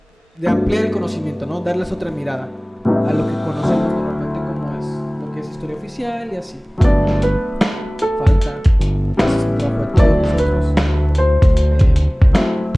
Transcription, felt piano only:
0.46 2.81 G2 medium
0.46 2.82 A3 medium
0.51 2.83 B3 medium
0.51 2.83 D4 medium
0.51 2.85 F#4 medium
2.85 3.65 A2 medium
2.85 3.65 G3 medium
2.85 3.65 B3 medium
2.85 3.66 C#4 medium
2.85 2.96 D#4 medium
2.95 3.69 E4 medium
3.63 6.76 D2 medium
3.63 6.76 F#3 medium
3.67 6.78 A3 medium
3.67 6.79 C4 medium
3.67 6.80 E4 medium
6.78 9.12 F#3 medium
6.78 9.13 A3 medium
6.83 9.15 B3 medium
6.83 9.16 D4 medium
9.17 9.96 G3 medium
9.17 9.97 B3 medium
9.17 9.27 C4 medium
9.17 9.98 E4 medium
9.26 10.01 C#4 medium
9.94 12.28 F#3 medium
9.94 12.30 A3 medium
9.99 12.31 C4 medium
9.99 12.32 E4 medium
12.33 12.77 F#3 medium
12.33 12.77 A3 soft
12.33 12.77 C4 medium
12.33 12.77 E4 medium

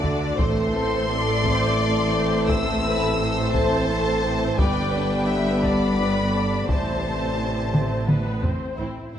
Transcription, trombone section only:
0.00 0.22 D3 medium
0.00 0.22 A3 medium
0.39 4.55 E3 medium
0.39 4.55 A3 medium
4.58 6.68 D3 medium
4.58 6.68 G3 medium
6.69 8.47 A2 medium
6.69 8.47 E3 medium

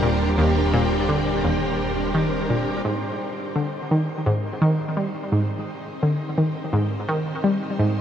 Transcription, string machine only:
0.00 2.81 G3 medium
0.00 2.81 D4 medium
0.00 2.81 G4 medium
0.00 2.81 A#4 medium
2.85 8.00 C4 medium
2.85 8.00 D#4 medium
2.85 8.00 G4 medium
2.85 8.00 C5 medium

